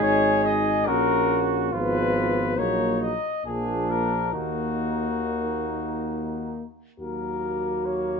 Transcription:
Already playing: G#3 D#4 G#4
0.02 G#1 C#5
0.45 D#5
0.86 A#1 A#3 C#4 F#4 A#4
1.73 G#1 F3 B3 F4 B4
2.57 A#1 F#3 A#3 D#4 C#5
3.02 D#5
3.44 A#1 F3 A#3 D4 G#4
3.90 A#4
4.32 D#2 D#3 A#3 D#4 F#4
6.99 D#2 F#3 A#3 F#4 A#4
7.86 C#5

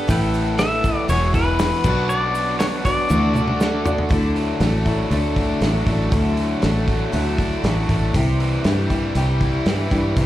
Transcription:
Already playing: B3 B4
0.08 A1 A2 E3 A3 B3 E4 G4 A4 B4 A5 E6, kick, open hi-hat, shaker
0.34 open hi-hat, shaker
0.58 E3 B3 E4 A4 E5, snare, open hi-hat, shaker
0.84 B3 E4 A4, kick, open hi-hat, shaker
1.08 E1 E2 B2 E3 F#3 G#3 B3 E4 G#4 C#5 F#5, open hi-hat, shaker
1.33 F#3 B3 E4 G#4 B4, kick, open hi-hat, shaker
1.59 snare, open hi-hat, shaker
1.84 B1 B2 F#3 B3 D4 F#4 B4 D5 C#6, kick, crash, shaker
2.09 D5, shaker
2.35 open hi-hat, shaker
2.59 B3 D4 F#4 C#5, snare, open hi-hat, shaker
2.85 B3 D4 F#4 C#5 D5, kick, open hi-hat, shaker
3.09 D2 D3 E3 A3 D4 F#4 D5 F#5 E6, high tom, shaker
3.34 A3 D4 F#4 D5, mid tom, shaker
3.48 mid tom
3.60 snare, shaker
3.85 A3 D4 F#4 D5, floor tom, shaker
3.98 floor tom
4.09 D2 D3 F#3 A3 D4 E4, kick, open hi-hat
4.36 F#3, open hi-hat
4.60 A1 F#3 A3 D4 E4, snare, open hi-hat
4.85 F#3 A3 D4 E4, kick, open hi-hat
5.11 D2 D3 F#3 A3 D4 E4, open hi-hat
5.36 D4, kick, open hi-hat
5.60 A1 F#3 A3 D4 E4, snare, open hi-hat
5.86 A1 A3 D4 E4, kick, open hi-hat
6.12 D2 D3 F#3 A3 D4 E4, kick, open hi-hat
6.37 F#3, open hi-hat
6.62 A1 F#3 A3 D4 E4, snare, open hi-hat
6.88 F#3, kick, open hi-hat
7.12 D2 D3 F#3 A3 D4 E4, open hi-hat
7.38 D4, kick, open hi-hat
7.64 A1 F#3 A3 D4 E4, snare, open hi-hat
7.89 A1 A3, kick, open hi-hat
8.14 C2 C3 E3 G3 E4 G4, kick, open hi-hat
8.40 E3, open hi-hat
8.64 G2 E3 G3 E4 G4, snare, open hi-hat
8.90 E3 G3 E4 G4, kick, open hi-hat
9.15 C2 C3 E3 G3 E4 G4, open hi-hat
9.41 E4, kick, open hi-hat
9.66 G2 E3 G3 E4 G4, snare, open hi-hat
9.91 G2 G3 E4 G4, kick, open hi-hat
10.16 C2 C3 E3 G3 E4 G4, kick, open hi-hat

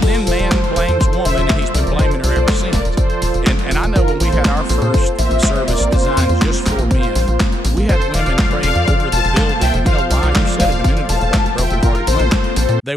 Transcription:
0.02 F3 F4 A4 C5, kick, closed hi-hat, crash, tambourine
0.15 closed hi-hat, tambourine
0.27 F1 A4 C5, open hi-hat, tambourine
0.39 F1, closed hi-hat, tambourine
0.51 kick, snare, clap, closed hi-hat, tambourine
0.64 closed hi-hat, tambourine
0.76 F1 A4 C5, open hi-hat, tambourine
0.88 F2, closed hi-hat, tambourine
1.01 kick, closed hi-hat, tambourine
1.13 closed hi-hat, tambourine
1.25 F1 C5 E5, open hi-hat, tambourine
1.37 F1, closed hi-hat, tambourine
1.50 kick, snare, clap, closed hi-hat, tambourine
1.62 closed hi-hat, tambourine
1.74 C2 A#4 D5, open hi-hat, tambourine
1.87 F1, closed hi-hat, tambourine
1.99 A4 C5 D5, kick, closed hi-hat, tambourine
2.11 closed hi-hat, tambourine
2.24 C2 A4 C5, open hi-hat, tambourine
2.36 C2, closed hi-hat, tambourine
2.48 kick, snare, clap, closed hi-hat, tambourine
2.61 closed hi-hat, tambourine
2.73 F1 A#4 D5, kick, snare, open hi-hat, tambourine
2.85 F1, closed hi-hat, tambourine
2.97 A4 C5, kick, closed hi-hat, tambourine
3.10 closed hi-hat, tambourine
3.22 F1, open hi-hat, tambourine
3.34 F1, closed hi-hat, tambourine
3.47 kick, snare, clap, closed hi-hat, tambourine
3.59 closed hi-hat, tambourine
3.71 F1, open hi-hat, tambourine
3.83 F1, closed hi-hat, tambourine
3.95 A#3 C4 F4 A#4, kick, closed hi-hat, tambourine
4.08 closed hi-hat, tambourine
4.20 A#1 A4 C5, open hi-hat, tambourine
4.32 A#1, closed hi-hat, tambourine
4.45 kick, snare, clap, closed hi-hat, tambourine
4.57 closed hi-hat, tambourine
4.69 A#1 A4 C5, open hi-hat, tambourine
4.82 A#2, closed hi-hat, tambourine
4.94 kick, closed hi-hat, tambourine
5.06 closed hi-hat, tambourine
5.19 A#1 C5 E5, open hi-hat, tambourine
5.31 A#1, closed hi-hat, tambourine
5.43 kick, snare, clap, closed hi-hat, tambourine
5.56 closed hi-hat, tambourine
5.68 F1 A#4 D5, open hi-hat, tambourine
5.80 A#1, closed hi-hat, tambourine
5.92 F4 C5, kick, closed hi-hat, tambourine
6.05 closed hi-hat, tambourine
6.17 F2, open hi-hat, tambourine
6.29 F2, closed hi-hat, tambourine
6.42 kick, snare, clap, closed hi-hat, tambourine
6.54 closed hi-hat, tambourine
6.66 A#1 G4 A#4, kick, snare, clap, open hi-hat, tambourine
6.78 A#1, closed hi-hat, tambourine
6.91 F4 C5, kick, closed hi-hat, tambourine
7.03 closed hi-hat, tambourine
7.15 A#1, open hi-hat, tambourine
7.28 A#1, closed hi-hat, tambourine
7.40 kick, snare, clap, closed hi-hat, tambourine
7.52 closed hi-hat, tambourine
7.65 A#1, open hi-hat, tambourine
7.77 A#1, closed hi-hat, tambourine
7.89 F3 F4 A4 C5, kick, closed hi-hat, tambourine
8.02 closed hi-hat, tambourine
8.14 F1 D5 F5, open hi-hat, tambourine
8.26 F1, closed hi-hat, tambourine
8.38 kick, snare, clap, closed hi-hat, tambourine
8.51 closed hi-hat, tambourine
8.63 F1 D5 F5, open hi-hat, tambourine
8.75 F2, closed hi-hat, tambourine
8.88 kick, closed hi-hat, tambourine
9.00 closed hi-hat, tambourine
9.12 F1 F5 A5, open hi-hat, tambourine
9.24 F1, closed hi-hat, tambourine
9.37 kick, snare, clap, closed hi-hat, tambourine
9.49 closed hi-hat, tambourine
9.61 C2 E5 G5, open hi-hat, tambourine
9.74 F1, closed hi-hat, tambourine
9.86 C5 F5, kick, closed hi-hat, tambourine
9.98 closed hi-hat, tambourine
10.11 C2 D5 F5, open hi-hat, tambourine
10.23 C2, closed hi-hat, tambourine
10.35 kick, snare, clap, closed hi-hat, tambourine
10.48 closed hi-hat, tambourine
10.60 F1 D5 F5, kick, snare, open hi-hat, tambourine
10.72 F1, closed hi-hat, tambourine
10.84 kick, closed hi-hat, tambourine
10.97 closed hi-hat, tambourine
11.09 F1 F5 A5, open hi-hat, tambourine
11.21 F1, closed hi-hat, tambourine
11.33 kick, snare, clap, closed hi-hat, tambourine
11.46 closed hi-hat, tambourine
11.58 F1 E5 G5, open hi-hat, tambourine
11.70 F1, closed hi-hat, tambourine
11.83 A#3 C4 F4 A#4, kick, closed hi-hat, tambourine
11.95 closed hi-hat, tambourine
12.07 A#1 A4 C5, open hi-hat, tambourine
12.20 A#1, closed hi-hat, tambourine
12.32 kick, snare, clap, closed hi-hat, tambourine
12.44 closed hi-hat, tambourine
12.56 A#1 A4 C5, open hi-hat, tambourine
12.69 A#2, closed hi-hat, tambourine

